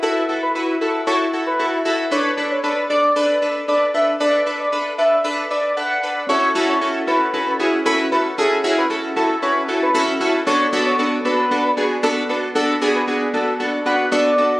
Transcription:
X:1
M:4/4
L:1/16
Q:1/4=115
K:F#m
V:1 name="Analog synth lead"
A2 z B z2 A2 c z2 B2 z3 | c2 z c z2 d4 z2 d z e z | d2 z d z2 e2 z2 d2 f3 z | c2 z c z2 B4 z2 A z B z |
A2 z B z2 A2 c z2 B2 z3 | c2 z c z2 B4 z2 A z B z | A2 z B z2 A2 z2 f2 d3 z |]
V:2 name="Synth keys"
[EFB]2 [EFA]2 [EFB]2 [EFA]2 [EFA]2 [EFA]2 [EFA]2 [EFA]2 | [DAB]2 [DAB]2 [DAB]2 [DAd]2 [DAB]2 [DAB]2 [DAB]2 [DAB]2 | [DAB]2 [DAB]2 [DAB]2 [DAB]2 [DAB]2 [DAB]2 [DAB]2 [DAB]2 | [CEFA]2 [CEFA]2 [CEFA]2 [CEFA]2 [CEFA]2 [CEFG]2 [CEFB]2 [CEFA]2 |
[CEFG]2 [CEFG]2 [CEFA]2 [CEFA]2 [CEFB]2 [CEFA]2 [CEFA]2 [CEFA]2 | [B,DFA]2 [B,DFA]2 [B,DFA]2 [B,DFA]2 [B,DFA]2 [B,DFG]2 [B,DFA]2 [B,DFA]2 | [B,DFA]2 [B,DFG]2 [B,DFG]2 [B,DFA]2 [B,DFA]2 [B,DFB]2 [B,DFA]2 [B,DFA]2 |]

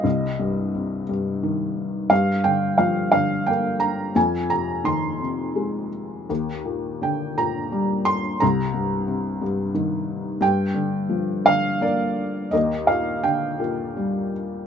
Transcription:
X:1
M:3/4
L:1/8
Q:1/4=86
K:Eb
V:1 name="Felt piano"
e3 z3 | f g f f g b | a b c'3 z | z2 g b2 c' |
b4 z2 | g3 f d2 | e f g3 z |]
V:2 name="Felt piano" clef=bass
C,, G,, C, G,, E,2 | G,, D, F, D, B,2 | F,, C, E, C, A,2 | E,, B,, D, B,, G,2 |
C,, G,, C, G,, E,2 | G,, D, F, D, B,2 | E,, B,, D, B,, G,2 |]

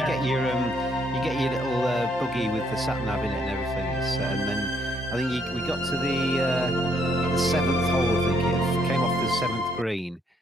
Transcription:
X:1
M:4/4
L:1/16
Q:1/4=48
K:F
V:1 name="Violin section"
b4 a8 g'4 | f'6 e' c' d'3 b c'4 |]
V:2 name="Violin section"
[Ff]4 [Ff]4 [Ge]8 | [Fc]16 |]
V:3 name="Viola section"
c12- c2 z2 | [A,F]16 |]
V:4 name="Cello section" clef=bass
C,8 C,8 | F,,16 |]
V:5 name="Double bass section" clef=bass
C,,8 C,,8 | F,,,16 |]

